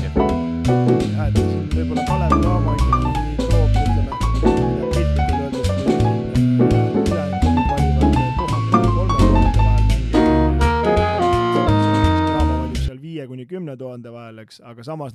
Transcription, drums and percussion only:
0.17 kick soft
0.29 ride medium
0.64 hi-hat pedal medium
0.64 ride medium
0.88 ride soft
1.00 snare soft
1.00 ride medium
1.24 kick medium
1.35 hi-hat pedal medium
1.35 ride medium
1.71 ride medium
1.95 snare soft
2.06 hi-hat pedal medium
2.06 ride medium
2.30 ride medium
2.42 ride medium
2.78 hi-hat pedal medium
2.78 ride medium
3.02 ride soft
3.15 ride medium
3.39 snare medium
3.51 hi-hat pedal medium
3.51 ride medium
3.74 snare soft
3.74 ride medium
3.86 ride medium
4.21 hi-hat pedal medium
4.21 ride medium
4.34 snare soft
4.46 snare soft
4.57 ride medium
4.93 hi-hat pedal medium
4.93 ride medium
5.16 ride soft
5.29 ride medium
5.52 snare soft
5.64 hi-hat pedal medium
5.64 ride medium
5.77 snare soft
5.88 snare soft
5.88 ride soft
6.00 ride medium
6.35 hi-hat pedal medium
6.35 ride medium
6.70 ride medium
7.06 hi-hat pedal medium
7.06 ride medium
7.42 snare soft
7.42 ride medium
7.65 kick medium
7.78 hi-hat pedal medium
7.78 ride medium
8.01 ride medium
8.13 ride medium
8.36 kick soft
8.48 hi-hat pedal medium
8.48 ride medium
8.72 ride soft
8.83 ride medium
9.19 snare soft
9.19 hi-hat pedal medium
9.19 ride medium
9.42 kick medium
9.42 ride soft
9.54 ride medium
9.78 ride medium
9.89 hi-hat pedal medium
9.89 ride medium
10.13 snare soft
10.13 ride soft
10.26 ride medium
10.61 hi-hat pedal medium
10.61 ride medium
10.84 ride soft
10.97 ride medium
11.21 snare soft
11.33 hi-hat pedal soft
11.33 ride medium
11.56 ride soft
11.68 ride medium
11.81 snare soft
11.93 snare soft
12.04 hi-hat pedal medium
12.04 ride medium
12.27 ride soft
12.40 ride medium
12.75 hi-hat pedal medium
12.75 ride medium

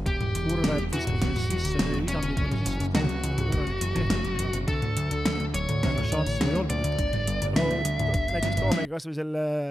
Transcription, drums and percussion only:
0.06 kick loud
0.06 closed hi-hat soft
0.21 closed hi-hat soft
0.21 mid tom medium
0.35 closed hi-hat medium
0.49 closed hi-hat soft
0.64 snare loud
0.64 closed hi-hat soft
0.78 closed hi-hat soft
0.93 closed hi-hat medium
1.07 closed hi-hat soft
1.07 mid tom medium
1.22 kick loud
1.22 snare medium
1.22 closed hi-hat soft
1.36 closed hi-hat soft
1.36 mid tom medium
1.50 closed hi-hat medium
1.65 closed hi-hat soft
1.79 snare loud
1.79 closed hi-hat soft
1.94 closed hi-hat soft
2.08 closed hi-hat medium
2.23 closed hi-hat soft
2.37 kick loud
2.37 closed hi-hat soft
2.51 closed hi-hat soft
2.51 mid tom medium
2.66 closed hi-hat medium
2.80 closed hi-hat soft
2.95 snare loud
2.95 closed hi-hat soft
3.09 closed hi-hat soft
3.24 closed hi-hat medium
3.38 closed hi-hat soft
3.38 mid tom medium
3.52 kick loud
3.52 closed hi-hat soft
3.67 closed hi-hat soft
3.81 closed hi-hat medium
3.96 closed hi-hat soft
3.96 mid tom medium
4.10 snare loud
4.10 closed hi-hat soft
4.25 closed hi-hat soft
4.39 closed hi-hat medium
4.53 closed hi-hat soft
4.68 kick loud
4.68 closed hi-hat medium
4.82 closed hi-hat soft
4.82 mid tom medium
4.97 closed hi-hat medium
5.11 closed hi-hat medium
5.26 snare loud
5.26 closed hi-hat medium
5.40 closed hi-hat soft
5.54 closed hi-hat medium
5.69 closed hi-hat soft
5.69 mid tom medium
5.83 kick loud
5.83 snare medium
5.83 closed hi-hat soft
5.98 closed hi-hat soft
5.98 mid tom medium
6.12 closed hi-hat medium
6.27 closed hi-hat soft
6.41 snare loud
6.41 closed hi-hat medium
6.55 closed hi-hat soft
6.70 closed hi-hat medium
6.84 closed hi-hat medium
6.99 kick loud
6.99 closed hi-hat medium
7.13 closed hi-hat soft
7.13 mid tom loud
7.27 closed hi-hat medium
7.42 closed hi-hat medium
7.56 snare loud
7.56 closed hi-hat medium
7.71 closed hi-hat soft
7.85 closed hi-hat medium
7.99 closed hi-hat soft
7.99 mid tom medium
8.14 kick loud
8.14 closed hi-hat medium
8.28 closed hi-hat soft
8.43 snare medium
8.43 closed hi-hat medium
8.57 closed hi-hat soft
8.57 mid tom medium
8.72 snare loud
8.72 closed hi-hat medium

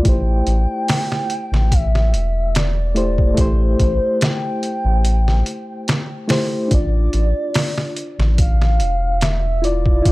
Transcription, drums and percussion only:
0.05 kick loud
0.05 closed hi-hat medium
0.47 closed hi-hat medium
0.88 snare loud
0.88 open hi-hat medium
1.12 snare soft
1.30 closed hi-hat medium
1.54 snare soft
1.72 kick loud
1.72 closed hi-hat medium
1.95 snare soft
2.14 closed hi-hat medium
2.55 snare loud
2.55 closed hi-hat medium
2.96 closed hi-hat medium
3.18 kick medium
3.37 kick loud
3.37 closed hi-hat medium
3.79 kick medium
3.79 closed hi-hat medium
4.21 snare loud
4.21 closed hi-hat medium
4.63 closed hi-hat medium
5.05 closed hi-hat medium
5.28 snare soft
5.46 closed hi-hat medium
5.88 snare loud
5.88 closed hi-hat medium
6.29 snare loud
6.29 open hi-hat medium
6.71 kick loud
6.71 closed hi-hat medium
7.13 closed hi-hat medium
7.54 snare loud
7.54 open hi-hat medium
7.78 snare medium
7.96 closed hi-hat medium
8.20 snare soft
8.38 kick loud
8.38 closed hi-hat medium
8.62 snare soft
8.80 closed hi-hat medium
9.21 snare loud
9.21 closed hi-hat medium
9.64 closed hi-hat medium
9.86 kick medium
10.05 kick loud
10.05 closed hi-hat medium

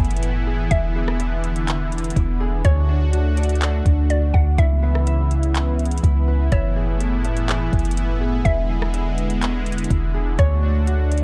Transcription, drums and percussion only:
0.05 closed hi-hat medium
0.11 closed hi-hat medium
0.17 closed hi-hat medium
0.23 closed hi-hat medium
0.71 kick loud
0.71 closed hi-hat medium
1.08 cross-stick loud
1.20 closed hi-hat medium
1.44 closed hi-hat medium
1.56 closed hi-hat medium
1.68 clap loud
1.68 closed hi-hat medium
1.92 closed hi-hat soft
1.98 closed hi-hat medium
2.04 closed hi-hat medium
2.10 closed hi-hat medium
2.16 kick loud
2.16 closed hi-hat medium
2.65 kick loud
2.65 closed hi-hat medium
3.13 closed hi-hat medium
3.37 closed hi-hat medium
3.43 closed hi-hat medium
3.49 closed hi-hat soft
3.55 closed hi-hat soft
3.62 clap loud
3.62 closed hi-hat medium
3.86 kick loud
3.86 closed hi-hat medium
4.10 closed hi-hat medium
4.34 kick medium
4.58 kick loud
4.58 closed hi-hat medium
4.95 cross-stick medium
5.07 closed hi-hat medium
5.31 closed hi-hat medium
5.43 closed hi-hat medium
5.55 clap loud
5.55 closed hi-hat medium
5.79 closed hi-hat soft
5.85 closed hi-hat medium
5.91 closed hi-hat medium
5.98 closed hi-hat medium
6.04 kick loud
6.04 closed hi-hat medium
6.52 kick loud
6.52 closed hi-hat medium
7.00 closed hi-hat medium
7.25 closed hi-hat medium
7.37 closed hi-hat medium
7.49 clap loud
7.49 closed hi-hat medium
7.73 kick medium
7.73 closed hi-hat soft
7.79 closed hi-hat medium
7.85 closed hi-hat medium
7.91 closed hi-hat medium
7.97 closed hi-hat medium
8.45 kick loud
8.45 closed hi-hat medium
8.82 cross-stick loud
8.94 closed hi-hat medium
9.18 closed hi-hat medium
9.30 closed hi-hat medium
9.42 clap loud
9.42 closed hi-hat medium
9.66 closed hi-hat soft
9.72 closed hi-hat medium
9.78 closed hi-hat medium
9.84 closed hi-hat medium
9.90 kick loud
9.90 closed hi-hat medium
10.39 kick loud
10.39 closed hi-hat medium
10.87 closed hi-hat medium
11.12 closed hi-hat medium
11.18 closed hi-hat medium

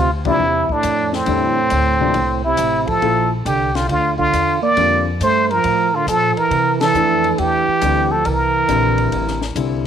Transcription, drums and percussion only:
0.25 kick medium
0.25 ride medium
0.69 kick medium
0.83 hi-hat pedal medium
0.83 ride medium
1.13 snare soft
1.26 ride medium
1.70 hi-hat pedal medium
1.70 ride medium
2.14 ride medium
2.57 hi-hat pedal medium
2.57 ride medium
2.87 kick soft
2.87 ride soft
3.02 ride medium
3.46 hi-hat pedal medium
3.46 ride medium
3.75 snare soft
3.75 ride soft
3.89 ride medium
4.19 kick soft
4.33 hi-hat pedal medium
4.33 ride medium
4.77 ride medium
5.21 hi-hat pedal medium
5.21 ride medium
5.51 ride soft
5.64 ride medium
6.08 hi-hat pedal medium
6.08 ride medium
6.37 ride soft
6.51 ride medium
6.81 snare medium
6.81 ride medium
6.94 hi-hat pedal soft
7.24 ride soft
7.38 ride medium
7.81 hi-hat pedal medium
7.81 ride medium
8.25 ride medium
8.69 hi-hat pedal medium
8.69 ride medium
8.98 ride soft
9.12 ride medium
9.28 snare soft
9.42 snare soft
9.56 hi-hat pedal medium
9.56 ride medium

